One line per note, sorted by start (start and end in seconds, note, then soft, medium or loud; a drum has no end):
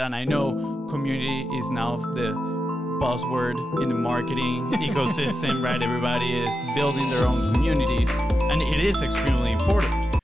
0.27 3.71 E3 medium
0.27 3.72 A3 medium
0.31 3.73 E3 medium
0.31 3.73 C4 medium
0.31 3.75 E4 medium
0.31 3.73 A4 medium
0.31 0.62 E6 medium
0.64 0.94 B5 medium
0.96 1.26 C6 medium
1.28 1.48 A5 medium
1.50 1.60 B5 medium
1.61 1.80 C6 medium
2.04 2.34 E6 loud
2.36 2.67 B5 medium
2.69 2.99 C6 medium
3.01 3.20 A5 medium
3.23 3.32 B5 medium
3.34 3.53 C6 medium
3.55 3.74 C6 medium
3.72 7.16 E3 medium
3.72 7.17 G3 medium
3.77 7.19 E3 medium
3.77 7.19 B3 medium
3.77 7.18 B3 medium
3.77 7.20 E4 medium
3.77 7.19 G4 medium
3.77 4.07 E6 loud
4.09 4.39 B5 medium
4.42 4.72 C6 medium
4.73 4.93 A5 medium
4.95 5.05 B5 medium
5.06 5.25 C6 medium
5.49 5.80 E6 loud
5.82 6.12 A5 medium
6.15 6.45 B5 medium
6.36 reverse cymbal medium
6.46 6.66 G5 medium
6.68 6.78 A5 medium
6.79 6.98 B5 medium
7.00 7.20 B5 medium
7.18 10.19 E3 medium
7.18 10.19 A3 medium
7.22 7.45 A1 loud
7.22 10.19 C4 medium
7.22 10.19 E4 medium
7.22 10.19 C5 medium
7.22 10.19 A5 medium
7.22 7.52 E6 medium
7.22 kick loud
7.22 closed hi-hat medium
7.22 crash loud
7.33 closed hi-hat medium
7.43 7.54 A2 loud
7.43 closed hi-hat medium
7.54 7.96 A1 loud
7.54 7.85 B5 medium
7.54 kick loud
7.54 closed hi-hat medium
7.65 8.06 C5 loud
7.65 closed hi-hat medium
7.76 closed hi-hat medium
7.87 8.17 C6 medium
7.87 closed hi-hat medium
7.97 8.29 A1 loud
7.97 kick medium
8.08 8.29 D5 medium
8.08 clap loud
8.08 closed hi-hat medium
8.19 8.38 A5 medium
8.19 closed hi-hat medium
8.30 9.23 A1 loud
8.30 8.50 C5 medium
8.30 kick loud
8.30 closed hi-hat medium
8.40 8.50 B5 medium
8.40 closed hi-hat medium
8.52 8.71 C6 medium
8.52 closed hi-hat medium
8.63 closed hi-hat medium
8.73 closed hi-hat medium
8.94 9.55 E5 loud
8.94 9.25 E6 loud
8.94 closed hi-hat medium
9.05 closed hi-hat medium
9.16 clap loud
9.16 closed hi-hat medium
9.27 9.50 A1 loud
9.27 9.57 B5 medium
9.27 kick loud
9.27 closed hi-hat medium
9.38 closed hi-hat medium
9.48 9.69 E2 loud
9.48 closed hi-hat medium
9.59 9.80 D5 medium
9.59 9.90 C6 medium
9.59 open hi-hat loud
9.70 10.12 A1 loud
9.70 kick medium
9.81 clap loud
9.81 closed hi-hat medium
9.92 10.11 A5 medium
9.92 closed hi-hat medium
10.03 closed hi-hat medium
10.13 10.19 A1 loud
10.13 10.19 B5 medium
10.13 kick medium
10.13 closed hi-hat medium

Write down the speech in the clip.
And I know community is now the buzzword in the marketing ecosystem, right? Everybody is building their own communities, and it is extremely important,